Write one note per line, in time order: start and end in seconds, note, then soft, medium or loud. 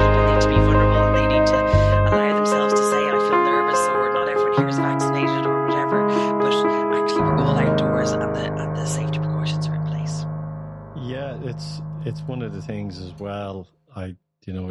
0.00 0.52 G#1 medium
0.00 2.08 C3 medium
0.00 2.08 D#3 medium
0.00 2.08 G#3 soft
0.00 2.08 G#3 medium
0.00 2.10 C4 medium
0.00 0.17 D#4 medium
0.00 2.08 D#4 medium
0.00 0.36 C5 soft
0.17 0.54 D#4 soft
0.36 0.73 C5 soft
0.56 1.69 G#1 medium
0.56 0.93 D#4 soft
0.74 1.12 C5 soft
0.94 1.32 D#4 medium
1.14 1.52 C5 soft
1.33 1.71 D#4 soft
1.53 1.91 C5 soft
1.73 2.10 G1 medium
1.73 2.11 D#4 soft
1.92 2.11 C5 soft
2.12 4.52 G#3 soft
2.32 2.71 G#4 soft
2.52 2.91 C5 soft
2.72 3.11 G#4 soft
2.92 3.72 C5 soft
3.13 3.52 G#4 soft
3.33 4.53 F4 soft
3.53 3.93 G#4 soft
3.73 4.13 C5 soft
3.95 4.34 G#4 soft
4.14 4.55 C5 soft
4.36 4.56 G#4 soft
4.57 7.38 C#3 soft
4.78 5.21 E4 soft
5.01 5.44 G#4 soft
5.22 5.67 E4 soft
5.45 6.38 G#4 soft
5.68 6.14 E4 soft
5.92 7.38 G#3 soft
6.16 6.63 E4 soft
6.40 6.89 G#4 soft
6.64 7.14 E4 soft
6.90 7.41 G#4 soft
7.16 11.88 G#1 soft
7.16 7.41 E4 soft
7.28 11.97 D#2 soft
7.38 12.07 C3 soft
7.48 12.12 G#3 soft
7.57 12.17 A#3 soft
7.66 12.22 D#4 soft